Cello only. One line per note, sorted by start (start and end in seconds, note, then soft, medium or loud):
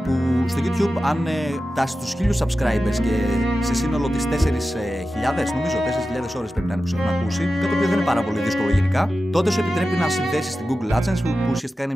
0.06 1.87 A#3 loud
2.61 2.99 G#3 medium
2.97 4.03 A#3 loud
4.04 4.72 A#3 loud
5.13 5.51 C#4 medium
5.49 6.30 D#4 loud
6.94 7.27 C4 medium
7.28 8.33 C#4 loud
8.36 9.05 C#4 medium
9.44 9.82 F4 medium
9.81 10.62 F#4 loud
11.28 11.61 A#3 medium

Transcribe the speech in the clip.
Που στο YouTube, αν ε, φτάσει στου 1000 subscribers και σε σύνολο τις 4.000, νομίζω 4.000 ώρες πρέπει να είναι που σε έχουν ακούσει, κάτι το οποίο δεν είναι πάρα πολύ δύσκολο γενικά, τότε σου επιτρέπει να συνδέσεις την Google AdSense, που που ουσιαστικά είναι